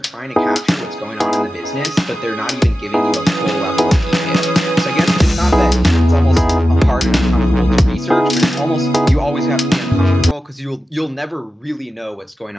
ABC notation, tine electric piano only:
X:1
M:4/4
L:1/16
Q:"Swing 16ths" 1/4=93
K:C#m
V:1 name="Tine electric piano"
z2 [B,DEG] z4 [B,DEG] z8 | z2 [B,DEG] z4 [B,DEG] z8 | z2 [B,DEG] z4 [B,DEG] z8 | z2 [B,DEG] z4 [B,DEG] z8 |]